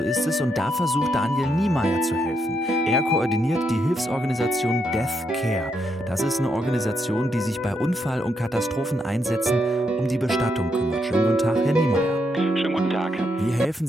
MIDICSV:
0, 0, Header, 1, 3, 480
1, 0, Start_track
1, 0, Key_signature, 2, "minor"
1, 0, Tempo, 891530
1, 319, Tempo, 826446
1, 803, Time_signature, 3, 2, 24, 8
1, 1279, Tempo, 860832
1, 2719, Tempo, 895522
1, 3199, Tempo, 943396
1, 4639, Tempo, 907716
1, 5119, Tempo, 827586
1, 7549, End_track
2, 0, Start_track
2, 0, Title_t, "Flute"
2, 0, Program_c, 0, 73
2, 0, Note_on_c, 0, 74, 67
2, 313, Note_on_c, 0, 83, 58
2, 321, Note_off_c, 0, 74, 0
2, 804, Note_on_c, 0, 81, 60
2, 812, Note_off_c, 0, 83, 0
2, 1285, Note_on_c, 0, 79, 71
2, 1294, Note_off_c, 0, 81, 0
2, 2084, Note_off_c, 0, 79, 0
2, 2240, Note_on_c, 0, 78, 64
2, 2970, Note_on_c, 0, 76, 49
2, 2978, Note_off_c, 0, 78, 0
2, 3200, Note_on_c, 0, 73, 40
2, 3208, Note_off_c, 0, 76, 0
2, 3256, Note_on_c, 0, 74, 37
2, 3264, Note_off_c, 0, 73, 0
2, 3287, Note_on_c, 0, 73, 36
2, 3295, Note_off_c, 0, 74, 0
2, 3331, Note_on_c, 0, 74, 38
2, 3339, Note_off_c, 0, 73, 0
2, 3379, Note_on_c, 0, 73, 38
2, 3386, Note_off_c, 0, 74, 0
2, 3415, Note_on_c, 0, 74, 36
2, 3422, Note_off_c, 0, 73, 0
2, 3463, Note_on_c, 0, 73, 47
2, 3470, Note_off_c, 0, 74, 0
2, 3662, Note_off_c, 0, 73, 0
2, 3665, Note_on_c, 0, 71, 45
2, 4859, Note_off_c, 0, 71, 0
2, 7549, End_track
3, 0, Start_track
3, 0, Title_t, "Nylon-string guitar"
3, 0, Program_c, 1, 24
3, 0, Note_on_c, 1, 59, 34
3, 0, Note_on_c, 1, 62, 36
3, 58, Note_off_c, 1, 59, 0
3, 59, Note_off_c, 1, 62, 0
3, 87, Note_on_c, 1, 59, 35
3, 90, Note_on_c, 1, 62, 38
3, 545, Note_off_c, 1, 59, 0
3, 546, Note_off_c, 1, 62, 0
3, 562, Note_on_c, 1, 59, 35
3, 564, Note_on_c, 1, 62, 37
3, 779, Note_off_c, 1, 59, 0
3, 779, Note_off_c, 1, 62, 0
3, 807, Note_on_c, 1, 40, 50
3, 1034, Note_off_c, 1, 40, 0
3, 1038, Note_on_c, 1, 59, 34
3, 1041, Note_on_c, 1, 64, 42
3, 1493, Note_off_c, 1, 59, 0
3, 1494, Note_off_c, 1, 64, 0
3, 1523, Note_on_c, 1, 59, 36
3, 1525, Note_on_c, 1, 64, 40
3, 1979, Note_off_c, 1, 59, 0
3, 1980, Note_off_c, 1, 64, 0
3, 2003, Note_on_c, 1, 59, 33
3, 2007, Note_on_c, 1, 64, 39
3, 2216, Note_off_c, 1, 59, 0
3, 2218, Note_off_c, 1, 64, 0
3, 2237, Note_on_c, 1, 47, 47
3, 2468, Note_off_c, 1, 47, 0
3, 2482, Note_on_c, 1, 62, 32
3, 2483, Note_on_c, 1, 66, 37
3, 2700, Note_off_c, 1, 62, 0
3, 2700, Note_off_c, 1, 66, 0
3, 2729, Note_on_c, 1, 40, 45
3, 2955, Note_off_c, 1, 40, 0
3, 2964, Note_on_c, 1, 61, 31
3, 2967, Note_on_c, 1, 67, 31
3, 3181, Note_off_c, 1, 61, 0
3, 3181, Note_off_c, 1, 67, 0
3, 3201, Note_on_c, 1, 42, 39
3, 3425, Note_off_c, 1, 42, 0
3, 3435, Note_on_c, 1, 67, 30
3, 3437, Note_on_c, 1, 64, 26
3, 3652, Note_off_c, 1, 64, 0
3, 3652, Note_off_c, 1, 67, 0
3, 3653, Note_on_c, 1, 47, 38
3, 3661, Note_on_c, 1, 62, 30
3, 3668, Note_on_c, 1, 66, 27
3, 4639, Note_on_c, 1, 71, 42
3, 4640, Note_off_c, 1, 62, 0
3, 4646, Note_on_c, 1, 62, 34
3, 4986, Note_off_c, 1, 62, 0
3, 4989, Note_off_c, 1, 71, 0
3, 5011, Note_on_c, 1, 73, 43
3, 5019, Note_on_c, 1, 64, 32
3, 5089, Note_off_c, 1, 47, 0
3, 5097, Note_off_c, 1, 66, 0
3, 5115, Note_off_c, 1, 73, 0
3, 5117, Note_on_c, 1, 74, 61
3, 5118, Note_on_c, 1, 47, 41
3, 5119, Note_off_c, 1, 64, 0
3, 5125, Note_on_c, 1, 66, 44
3, 5354, Note_off_c, 1, 66, 0
3, 5357, Note_off_c, 1, 47, 0
3, 5360, Note_on_c, 1, 59, 33
3, 5360, Note_on_c, 1, 66, 35
3, 5581, Note_off_c, 1, 59, 0
3, 5582, Note_off_c, 1, 66, 0
3, 5586, Note_off_c, 1, 74, 0
3, 5602, Note_on_c, 1, 76, 66
3, 5606, Note_on_c, 1, 59, 35
3, 5607, Note_on_c, 1, 66, 39
3, 5610, Note_on_c, 1, 67, 50
3, 5824, Note_off_c, 1, 59, 0
3, 5824, Note_off_c, 1, 66, 0
3, 5851, Note_on_c, 1, 59, 33
3, 5853, Note_on_c, 1, 66, 38
3, 5945, Note_off_c, 1, 67, 0
3, 5950, Note_off_c, 1, 76, 0
3, 5967, Note_off_c, 1, 66, 0
3, 5967, Note_on_c, 1, 74, 45
3, 5974, Note_on_c, 1, 66, 36
3, 6065, Note_off_c, 1, 59, 0
3, 6082, Note_off_c, 1, 66, 0
3, 6083, Note_off_c, 1, 74, 0
3, 6086, Note_on_c, 1, 73, 59
3, 6091, Note_on_c, 1, 59, 31
3, 6094, Note_on_c, 1, 64, 41
3, 6096, Note_on_c, 1, 66, 36
3, 6308, Note_off_c, 1, 59, 0
3, 6309, Note_off_c, 1, 66, 0
3, 6331, Note_on_c, 1, 59, 32
3, 6332, Note_on_c, 1, 66, 34
3, 6430, Note_off_c, 1, 64, 0
3, 6435, Note_off_c, 1, 73, 0
3, 6448, Note_on_c, 1, 71, 55
3, 6452, Note_on_c, 1, 62, 41
3, 6549, Note_off_c, 1, 66, 0
3, 6550, Note_off_c, 1, 59, 0
3, 6559, Note_on_c, 1, 70, 59
3, 6564, Note_off_c, 1, 62, 0
3, 6565, Note_on_c, 1, 49, 53
3, 6569, Note_on_c, 1, 61, 43
3, 6570, Note_off_c, 1, 71, 0
3, 6801, Note_off_c, 1, 49, 0
3, 6803, Note_on_c, 1, 54, 35
3, 6806, Note_on_c, 1, 64, 39
3, 7019, Note_off_c, 1, 54, 0
3, 7021, Note_off_c, 1, 64, 0
3, 7040, Note_on_c, 1, 54, 38
3, 7045, Note_on_c, 1, 64, 43
3, 7252, Note_off_c, 1, 70, 0
3, 7255, Note_off_c, 1, 54, 0
3, 7256, Note_off_c, 1, 61, 0
3, 7256, Note_off_c, 1, 64, 0
3, 7276, Note_on_c, 1, 54, 37
3, 7278, Note_on_c, 1, 64, 42
3, 7492, Note_off_c, 1, 54, 0
3, 7493, Note_off_c, 1, 64, 0
3, 7519, Note_on_c, 1, 73, 63
3, 7524, Note_on_c, 1, 54, 36
3, 7528, Note_on_c, 1, 64, 46
3, 7549, Note_off_c, 1, 54, 0
3, 7549, Note_off_c, 1, 64, 0
3, 7549, Note_off_c, 1, 73, 0
3, 7549, End_track
0, 0, End_of_file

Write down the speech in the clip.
ist es, und da versucht Daniel Niemeyer zu helfen. Er koordiniert die Hilfsorganisation Death Care. Das ist eine Organisation, die sich bei Unfall- und Katastropheneinsätzen um die Bestattung kümmert. Schönen guten Tag, Herr Niemeyer. Schönen guten Tag. Wie helfen